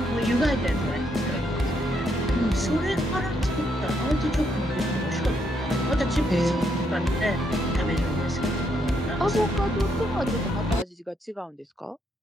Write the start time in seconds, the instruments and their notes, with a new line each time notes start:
Already playing: distorted electric guitar F2 C3 F3 C4, analog synth pad F3 C4 G#4, overdriven electric guitar G#3 C4 F4, clean electric guitar G#4
0.00 fingered electric bass F1
0.05 lead electric guitar G#5
0.20 fingered electric bass F1, clean electric guitar G#4, snare, open hi-hat
0.34 snare
0.43 fingered electric bass F1, clean electric guitar C5, kick
0.53 lead electric guitar G5
0.64 clean electric guitar D5, lead electric guitar F5
0.68 fingered electric bass F1, kick, open hi-hat
0.86 distorted electric guitar F3, clean electric guitar C5, lead electric guitar G#5
0.92 distorted electric guitar F2 C3
1.12 fingered electric bass F1, distorted electric guitar F2 C3, clean electric guitar C5, snare, open hi-hat
1.17 distorted electric guitar F3
1.33 clean electric guitar B4, lead electric guitar F5
1.37 fingered electric bass G#1
1.57 fingered electric bass F1, distorted electric guitar F2 C3, clean electric guitar G4, lead electric guitar F5, kick, open hi-hat
1.61 distorted electric guitar F3, overdriven electric guitar G#3 C4 F4
1.80 fingered electric bass F1, clean electric guitar G#4
1.93 lead electric guitar E5
2.04 fingered electric bass F1, clean electric guitar G#4, lead electric guitar F5, snare, open hi-hat
2.19 snare
2.28 fingered electric bass F1, clean electric guitar C5, kick
2.51 fingered electric bass F1, clean electric guitar D5, kick, open hi-hat
2.74 distorted electric guitar F2 C3 F3, clean electric guitar C5
2.96 fingered electric bass F1, distorted electric guitar F2 C3 F3, clean electric guitar C5, snare, open hi-hat
3.20 fingered electric bass G#1, clean electric guitar B4
3.42 fingered electric bass C2, distorted electric guitar C3 G3 C4, analog synth pad C3 E4, overdriven electric guitar E3 E4, clean electric guitar G4, lead electric guitar E5, kick, open hi-hat
3.65 fingered electric bass C2, clean electric guitar A4
3.80 lead electric guitar E5
3.88 fingered electric bass C2, clean electric guitar G4, lead electric guitar E5, snare, open hi-hat
4.11 fingered electric bass C2, clean electric guitar B4, kick
4.23 lead electric guitar G5
4.34 fingered electric bass C2, clean electric guitar D5, lead electric guitar G5, kick, open hi-hat
4.55 distorted electric guitar C3 G3 C4, clean electric guitar C5
4.70 lead electric guitar A5
4.78 fingered electric bass C2, distorted electric guitar C3 G3 C4, clean electric guitar C5, lead electric guitar A5, snare, open hi-hat
5.00 fingered electric bass E2, clean electric guitar B4
5.17 lead electric guitar G5
5.24 fingered electric bass C2, distorted electric guitar C3 G3 C4, overdriven electric guitar E3 E4, clean electric guitar G4, lead electric guitar A5, kick, open hi-hat
5.48 fingered electric bass C2, clean electric guitar A4
5.58 lead electric guitar G5
5.70 fingered electric bass C2, clean electric guitar G4, lead electric guitar E5, snare, open hi-hat
5.92 fingered electric bass C2, clean electric guitar B4, kick
6.03 lead electric guitar E5
6.15 fingered electric bass C2, lead electric guitar B4, clean electric guitar D5, kick, open hi-hat
6.37 distorted electric guitar C3 G3 C4, clean electric guitar C5
6.60 fingered electric bass C2, distorted electric guitar C3 G3 C4, clean electric guitar C5, snare, open hi-hat
6.75 snare
6.84 fingered electric bass E2, clean electric guitar B4
7.06 fingered electric bass F1, distorted electric guitar F2 C3, analog synth pad F3 C4 G#4, overdriven electric guitar G#3 C4 F4, clean electric guitar G4, lead electric guitar C5, kick, open hi-hat
7.10 distorted electric guitar F3
7.27 fingered electric bass F1, clean electric guitar G#4
7.40 lead electric guitar D5
7.49 fingered electric bass F1, clean electric guitar G#4, lead electric guitar E5, snare, open hi-hat
7.75 fingered electric bass F1, clean electric guitar C5, lead electric guitar F5, kick
7.96 fingered electric bass F1, clean electric guitar D5, kick, open hi-hat
8.19 distorted electric guitar C3 F3, clean electric guitar C5
8.23 distorted electric guitar F2
8.41 fingered electric bass F1, distorted electric guitar F2 C3, clean electric guitar C5, snare, open hi-hat
8.46 distorted electric guitar F3
8.56 snare
8.65 fingered electric bass G#1, clean electric guitar B4
8.87 fingered electric bass F1, distorted electric guitar F2 C3 F3, overdriven electric guitar G#3 C4 F4, clean electric guitar G4, kick, open hi-hat
9.10 fingered electric bass F1, clean electric guitar G#4
9.32 fingered electric bass F1, clean electric guitar G#4, snare, open hi-hat
9.55 fingered electric bass F1, clean electric guitar C5, kick
9.79 fingered electric bass F1, clean electric guitar D5, kick, open hi-hat
10.02 distorted electric guitar F2 C3 F3, clean electric guitar C5
10.26 fingered electric bass F1, distorted electric guitar F2 C3 F3, clean electric guitar C5, snare, open hi-hat
10.49 fingered electric bass G#1, clean electric guitar B4
10.71 fingered electric bass A1, distorted electric guitar A2 E3 A3, overdriven electric guitar A3 B3 E4 A4, clean electric guitar A4, kick, crash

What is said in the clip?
もう湯がいたやつがありますから、缶詰で。うんうんうんそれから作ったアーティチョークのディップ美味しかったですね。またチップスを使って食べるんですけれども。なんアボカドとはちょっとまた味が違うんですか？